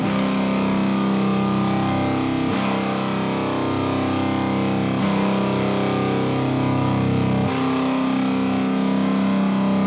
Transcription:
0.03 2.50 C2 medium
0.03 2.51 G2 loud
0.03 2.53 C3 loud
2.50 4.98 C2 medium
2.50 4.98 G2 loud
2.50 5.01 C3 loud
4.99 7.45 C2 loud
4.99 7.45 G2 loud
4.99 7.47 C3 loud
7.45 9.87 C2 medium
7.45 9.87 G2 loud
7.45 9.87 C3 loud

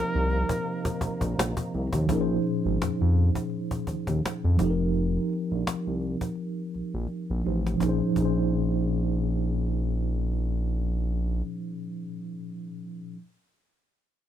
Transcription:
0.00 2.05 C3 medium
0.00 1.68 F3 medium
0.00 2.05 F3 medium
0.00 2.05 A#3 medium
0.00 1.69 C4 medium
0.00 1.69 D#4 medium
0.00 2.04 D#4 medium
0.00 1.70 G4 medium
0.00 1.39 A#4 loud
0.00 1.71 A#4 medium
0.15 0.44 C2 medium
0.30 cajon slap soft
0.49 cajon bass loud
0.63 cajon slap soft
0.85 cajon bass loud
1.01 1.10 A#1 medium
1.01 cajon bass medium
1.21 1.35 A#1 medium
1.21 cajon bass medium
1.21 cajon slap soft
1.38 1.54 A#1 loud
1.38 cajon slap loud
1.38 cajon slap medium
1.57 cajon bass medium
1.74 1.90 C2 medium
1.74 cajon slap soft
1.93 2.06 D#2 medium
1.93 cajon bass loud
2.07 2.39 A#1 loud
2.07 4.54 A#2 medium
2.07 4.54 F3 medium
2.07 4.55 C#4 medium
2.07 cajon bass loud
2.11 4.56 D#4 medium
2.11 4.57 G#4 medium
2.11 2.18 A#4 medium
2.21 4.61 C5 medium
2.43 cajon slap soft
2.47 cajon slap soft
2.64 2.78 G#1 medium
2.64 cajon slap soft
2.82 2.89 F2 soft
2.82 cajon slap medium
3.01 3.30 F2 medium
3.16 cajon slap soft
3.35 cajon bass medium
3.50 cajon slap soft
3.71 cajon bass medium
3.87 3.95 D#2 soft
3.87 cajon bass medium
4.07 4.21 D#2 medium
4.07 cajon bass medium
4.07 cajon slap soft
4.26 cajon slap loud
4.44 4.57 F2 medium
4.57 5.18 F1 loud
4.57 7.39 F3 medium
4.57 7.40 C4 medium
4.57 7.41 D#4 medium
4.57 cajon bass medium
4.62 7.42 G4 medium
4.62 4.68 A4 medium
4.71 7.46 A#4 medium
4.94 cajon slap soft
5.29 cajon slap soft
5.33 cajon slap soft
5.50 5.64 A#1 medium
5.50 cajon slap soft
5.67 5.75 C2 soft
5.67 cajon slap medium
5.87 6.16 C2 medium
6.01 cajon slap soft
6.21 cajon bass medium
6.35 cajon slap soft
6.74 6.82 A#1 soft
6.74 cajon slap soft
6.94 7.07 A#1 medium
7.07 cajon slap soft
7.30 7.43 A#1 medium
7.43 7.75 A1 medium
7.43 7.76 F3 soft
7.43 7.80 C4 soft
7.43 7.81 D#4 soft
7.43 7.81 G4 soft
7.43 7.81 C5 soft
7.43 cajon slap soft
7.67 cajon slap medium
7.74 7.98 A#2 medium
7.74 8.00 F3 medium
7.80 8.02 A#1 medium
7.80 8.01 C#4 medium
7.80 8.03 D#4 medium
7.80 cajon bass medium
7.80 cajon slap medium
7.86 8.04 G#4 medium
7.86 8.06 C5 medium
8.10 11.78 A#2 medium
8.10 11.81 F3 medium
8.16 11.42 A#1 medium
8.16 11.84 C#4 medium
8.16 11.87 D#4 medium
8.16 cajon bass medium
8.22 11.89 G#4 medium
8.22 11.92 C5 medium

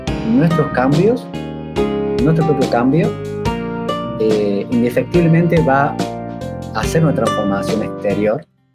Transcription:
0.07 0.67 C#2 medium
0.07 3.41 D#3 medium
0.07 1.38 F3 medium
0.07 1.34 C#4 medium
0.07 1.34 D#4 medium
0.07 1.32 G#4 medium
0.07 kick loud
0.07 crash medium
0.50 1.73 D#4 medium
0.50 1.81 D#5 loud
0.50 closed hi-hat medium
0.71 1.10 C2 medium
0.91 1.73 C#4 soft
0.91 1.74 D#4 soft
0.91 1.74 F4 medium
0.91 snare loud
0.91 closed hi-hat medium
1.34 1.73 D#2 medium
1.34 1.75 C#4 soft
1.34 1.76 D#4 soft
1.34 1.76 G#4 medium
1.34 closed hi-hat medium
1.76 2.99 C#2 loud
1.76 2.18 C#3 medium
1.76 2.19 F3 medium
1.76 2.36 G#3 medium
1.76 2.58 C#4 soft
1.76 2.19 C#4 medium
1.76 2.59 D#4 soft
1.76 2.18 D#4 medium
1.76 2.58 F4 medium
1.76 2.19 G#4 medium
1.76 2.40 G#4 medium
1.76 kick medium
1.76 closed hi-hat medium
2.18 3.46 C#4 soft
2.18 3.46 D#4 soft
2.18 kick medium
2.18 closed hi-hat medium
2.41 3.00 G3 medium
2.41 2.99 G4 medium
2.41 snare soft
2.61 3.43 C#4 medium
2.61 3.43 D#4 soft
2.61 3.43 F4 medium
2.61 snare loud
2.61 closed hi-hat loud
3.03 3.42 G#1 medium
3.03 3.43 G#3 medium
3.03 3.47 G#4 medium
3.03 closed hi-hat medium
3.25 closed hi-hat medium
3.45 4.08 A#1 medium
3.45 4.72 A#2 medium
3.45 5.14 D3 medium
3.45 4.74 F3 medium
3.45 6.79 A#3 medium
3.45 4.72 A#3 medium
3.45 3.85 A#3 medium
3.45 4.72 D4 medium
3.45 3.88 A#4 medium
3.45 4.71 A#4 medium
3.45 kick loud
3.45 closed hi-hat medium
3.88 5.53 D4 medium
3.88 5.53 D5 loud
3.88 closed hi-hat medium
4.08 4.48 C2 medium
4.29 5.11 F4 soft
4.29 5.12 A#4 soft
4.29 5.12 D5 medium
4.29 snare loud
4.29 closed hi-hat medium
4.72 5.52 A#1 medium
4.72 5.14 F3 soft
4.72 5.14 A#3 medium
4.72 5.14 D4 soft
4.72 5.14 A#4 medium
4.72 closed hi-hat medium
5.14 5.57 A#2 medium
5.14 5.57 D3 loud
5.14 5.57 F3 medium
5.14 5.57 A#3 medium
5.14 5.56 D4 medium
5.14 5.96 F4 medium
5.14 5.97 A#4 soft
5.14 5.55 A#4 medium
5.14 5.97 D5 medium
5.14 kick medium
5.14 closed hi-hat medium
5.57 6.37 A#1 medium
5.57 6.84 F3 soft
5.57 6.84 A#3 soft
5.57 6.84 D4 medium
5.57 6.83 A#4 soft
5.57 5.76 A5 medium
5.57 kick medium
5.57 closed hi-hat medium
5.79 5.98 G5 medium
5.99 6.81 F4 soft
5.99 6.81 A#4 soft
5.99 6.81 D5 medium
5.99 6.38 F5 medium
5.99 snare loud
5.99 closed hi-hat loud
6.41 6.84 F1 medium
6.41 6.80 C5 medium
6.41 closed hi-hat medium
6.62 closed hi-hat medium
6.83 7.43 G1 loud
6.83 8.10 G2 medium
6.83 8.10 D3 medium
6.83 8.11 F3 medium
6.83 8.27 G3 medium
6.83 8.10 B3 medium
6.83 8.10 F4 medium
6.83 8.09 G4 medium
6.83 kick loud
6.83 closed hi-hat medium
7.26 8.27 D4 medium
7.26 8.27 D5 loud
7.26 closed hi-hat medium
7.47 7.86 F1 medium
7.67 8.27 F4 soft
7.67 8.27 G4 soft
7.67 8.27 B4 medium
7.67 snare loud
7.67 closed hi-hat medium
8.10 8.27 A1 medium
8.10 8.27 F3 soft
8.10 8.27 B3 soft
8.10 8.27 F4 medium
8.10 8.27 G4 medium
8.10 closed hi-hat medium

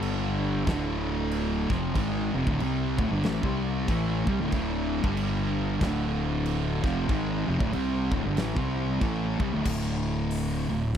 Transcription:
0.00 0.63 G1 loud
0.00 0.66 G2 medium
0.00 0.66 D3 loud
0.00 0.66 G3 loud
0.00 crash medium
0.67 1.66 D1 loud
0.67 1.68 D2 loud
0.67 1.69 A2 medium
0.67 1.69 D3 loud
0.67 kick loud
0.67 snare loud
0.67 crash medium
1.32 crash medium
1.70 1.94 F1 medium
1.70 1.95 F2 loud
1.70 1.95 C3 loud
1.70 1.96 F3 loud
1.70 kick loud
1.70 snare soft
1.95 2.32 G#1 medium
1.95 2.33 G#2 loud
1.95 2.34 D#3 loud
1.95 2.34 G#3 loud
1.95 kick loud
1.95 crash medium
2.34 2.46 F1 loud
2.34 2.47 F2 loud
2.34 2.47 C3 loud
2.47 2.59 D1 medium
2.47 2.60 D2 loud
2.47 2.60 A2 loud
2.47 kick loud
2.60 2.96 C2 medium
2.60 2.98 C3 loud
2.60 2.98 G3 loud
2.60 2.99 C4 loud
2.60 crash medium
2.99 3.10 D1 loud
2.99 3.11 D2 medium
2.99 3.11 A2 loud
2.99 kick loud
3.11 3.23 G1 loud
3.11 3.23 G2 medium
3.11 3.24 D3 loud
3.23 3.42 A1 loud
3.23 3.42 A2 loud
3.23 3.43 E3 loud
3.23 snare loud
3.23 crash medium
3.43 3.85 C2 loud
3.43 3.87 C3 loud
3.43 3.87 G3 loud
3.43 3.88 C4 loud
3.43 kick loud
3.88 4.24 A1 loud
3.88 4.26 A2 loud
3.88 4.26 E3 loud
3.88 4.27 A3 loud
3.88 kick loud
3.88 crash medium
4.27 4.39 C2 loud
4.27 4.39 C3 loud
4.27 4.40 G3 loud
4.27 kick loud
4.40 4.52 D1 loud
4.40 4.52 D2 loud
4.40 4.52 A2 loud
4.52 5.00 D1 medium
4.52 5.03 D2 medium
4.52 5.04 A2 loud
4.52 5.04 D3 loud
4.52 kick loud
4.52 crash medium
5.04 5.77 G1 loud
5.04 5.80 G2 loud
5.04 5.81 D3 loud
5.04 5.81 G3 medium
5.04 kick loud
5.17 crash medium
5.81 6.80 D1 loud
5.81 6.83 D2 loud
5.81 6.83 A2 loud
5.81 6.83 D3 loud
5.81 kick loud
5.81 snare loud
5.81 crash medium
6.46 crash medium
6.84 7.08 F1 medium
6.84 7.09 F2 loud
6.84 7.09 C3 loud
6.84 7.09 F3 loud
6.84 kick loud
6.84 snare soft
7.09 7.45 G#1 medium
7.09 7.47 G#2 medium
7.09 7.47 D#3 loud
7.09 7.48 G#3 loud
7.09 kick loud
7.09 crash medium
7.48 7.60 F1 loud
7.48 7.60 F2 medium
7.48 7.60 C3 loud
7.60 7.72 D1 medium
7.60 7.73 D2 loud
7.60 7.73 A2 loud
7.60 kick loud
7.73 8.10 C2 medium
7.73 8.11 C3 loud
7.73 8.11 G3 loud
7.73 8.12 C4 loud
7.73 crash medium
8.12 8.24 D1 medium
8.12 8.24 D2 medium
8.12 8.25 A2 loud
8.12 kick loud
8.25 8.38 G1 medium
8.25 8.36 G2 loud
8.25 8.37 D3 loud
8.37 8.56 A1 loud
8.37 8.56 A2 loud
8.37 8.56 E3 loud
8.37 snare loud
8.37 crash medium
8.57 8.99 C2 loud
8.57 9.00 C3 medium
8.57 9.01 G3 loud
8.57 9.02 C4 loud
8.57 kick loud
9.01 9.38 A1 loud
9.01 9.39 A2 loud
9.01 9.39 E3 loud
9.01 9.40 A3 loud
9.01 kick loud
9.01 crash medium
9.40 9.53 C2 loud
9.40 9.53 C3 medium
9.40 9.53 G3 loud
9.40 kick loud
9.53 9.66 D1 loud
9.53 9.65 D2 medium
9.53 9.65 A2 loud
9.65 10.66 D1 medium
9.65 10.68 D2 medium
9.65 10.68 A2 loud
9.65 10.69 D3 loud
9.65 kick loud
9.65 crash loud
10.31 open hi-hat medium
10.69 10.94 D1 medium
10.69 10.90 D2 medium
10.69 10.91 A2 medium

